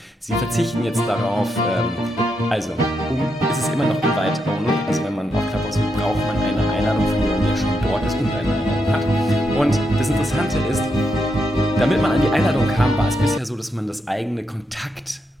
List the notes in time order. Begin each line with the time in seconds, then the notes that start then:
0.31 A#1 A#2 A#3 F4 D5
0.53 A#2 A#3 F4
0.74 A#2 A#3 D4
0.94 A#2 A#3 F4
1.14 A#2 A#3 F4
1.36 A#2 A#3 D4
1.56 A#2 A#3 F4
1.76 A#2 A#3 F4
1.97 A#2 A#3 D4
2.17 A#2 A#3 F4
2.39 A#2 A#3 F4
2.79 D#2 D#3 A#3 G4 D#5
2.99 D#3 A#3 G4
3.20 D#3 A#3 D#4
3.40 D#3 A#3 G4
3.61 D#3 A#3 G4
3.82 D#3 A#3 D#4
4.03 D#3 A#3 G4
4.24 D#3 A#3 G4
4.46 D#3 A#3 D#4
4.67 D#3 A#3 G4
4.89 D#3 A#3 G4
5.31 G#1 G#2 C4 D#4 G#4 D#5
5.54 G#1 G#2 C4 G#4 D#5
5.74 G#1 G#2 C4 G#4 D#5
5.94 G#1 G#2 C4 G#4 D#5
6.14 G#1 G#2 C4 G#4 D#5
6.36 G#1 G#2 C4 G#4 D#5
6.57 G#1 G#2 C4 G#4 D#5
6.77 G#1 G#2 C4 G#4 D#5
6.98 G#1 G#2 C4 G#4 D#5
7.19 G#1 G#2 C4 G#4 D#5
7.40 G#1 G#2 C4 G#4 D#5
7.61 G#1 G#2 C4 G#4 D#5
7.81 G#1 G#2 B3 E4 G#4 E5
8.02 G#1 G#2 B3 G#4 E5
8.23 G#1 G#2 B3 G#4 E5
8.43 G#1 G#2 B3 G#4 E5
8.64 G#1 G#2 B3 G#4 E5
8.85 G#1 G#2 B3 G#4 E5
9.06 G#1 G#2 B3 G#4 E5
9.28 G#1 G#2 B3 G#4 E5
9.48 G#1 G#2 B3 G#4 E5
9.68 G#1 G#2 B3 G#4 E5
9.89 G#1 G#2 B3 G#4 E5
10.10 G#1 G#2 B3 G#4 E5
10.31 G#1 G#2 C4 D#4 G4 D#5
10.51 G#1 G#2 C4 G4 D#5
10.71 G#1 G#2 C4 G4 D#5
10.92 G#1 G#2 C4 G4 D#5
11.13 G#1 G#2 C4 G4 D#5
11.34 G#1 G#2 C4 G4 D#5
11.54 G#1 G#2 C4 G4 D#5
11.75 G#1 G#2 C4 G4 D#5
11.96 G#1 G#2 C4 G4 D#5
12.16 G#1 G#2 C4 G4 D#5
12.36 G#1 G#2 C4 G4 D#5
12.56 G#1 G#2 C4 G4 D#5
12.77 G#1 G#2 A#3 D4 A#4 D5
12.98 G#1 G#2 D4 A#4 D5
13.18 G#1 G#2 D4 A#4 D5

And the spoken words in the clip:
Sie verzichten jetzt darauf, ähm, also, um, ist es immer noch Invite Only. Also, wenn man auf Clubhouse will, braucht man eine Einladung von jemandem, der schon dort ist und eine Einladung hat. Und das Interessante ist, damit man an die Einladung kam, war es bisher so, dass man das eigene Kontakt,